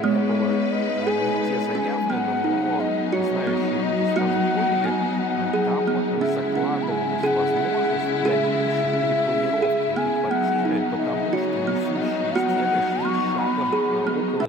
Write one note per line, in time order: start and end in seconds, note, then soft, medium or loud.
0.00 2.06 G#3 medium
0.00 0.72 B3 medium
0.00 2.07 D#4 medium
0.00 2.07 B4 medium
0.00 0.73 C#5 medium
0.72 1.11 D#5 medium
1.07 1.75 G#4 medium
1.07 1.77 G#5 medium
1.75 2.09 C#4 medium
1.75 2.13 G#5 medium
2.07 6.16 F#3 medium
2.07 6.15 B3 medium
2.07 3.46 B3 medium
2.07 6.16 D#4 medium
2.07 2.82 F#5 medium
2.44 3.13 D#4 medium
2.80 3.14 D#5 medium
3.12 3.47 F#4 medium
3.12 3.85 C#5 medium
3.47 4.15 B3 medium
3.83 4.20 D#5 medium
4.16 4.83 B3 medium
4.16 4.84 F#4 medium
4.16 4.87 F#5 medium
4.84 5.52 B3 medium
4.84 5.20 G#5 medium
5.19 5.95 F#5 medium
5.54 5.87 G#4 medium
5.87 6.21 B3 medium
6.19 10.26 C#3 medium
6.19 10.26 G#3 medium
6.19 6.54 C#4 medium
6.19 10.26 E4 medium
6.19 6.53 E5 medium
6.55 7.23 C#4 medium
6.55 6.84 F#5 medium
6.83 6.91 B5 medium
6.90 7.23 G#5 medium
7.23 7.57 G#4 medium
7.23 8.26 F#5 medium
7.23 7.27 G#5 medium
7.57 8.25 C#4 medium
8.25 8.92 C#4 medium
8.25 8.94 G#4 medium
8.25 8.30 F#5 medium
8.29 9.98 E5 loud
8.93 9.62 C#4 medium
9.62 9.96 G#4 medium
9.96 10.30 B3 medium
9.96 10.32 G#5 medium
10.29 14.36 F#3 medium
10.29 14.35 B3 medium
10.29 11.66 B3 medium
10.29 14.35 D#4 medium
10.29 10.72 F#5 medium
10.65 11.33 D#4 medium
10.98 11.35 D#5 medium
11.33 11.67 F#4 medium
11.33 11.98 C#5 medium
11.67 12.34 B3 medium
11.97 12.04 F#5 medium
12.02 12.37 D#5 medium
12.35 13.04 B3 medium
12.35 13.04 F#4 medium
12.35 13.06 F#5 medium
13.05 13.73 B3 medium
13.05 13.40 C#6 medium
13.38 14.15 B5 medium
13.73 14.06 G#4 medium
14.07 14.41 B3 medium
14.40 14.46 C#3 medium
14.40 14.46 G#3 medium
14.40 14.46 C#4 medium
14.40 14.46 E4 medium
14.40 14.46 E5 medium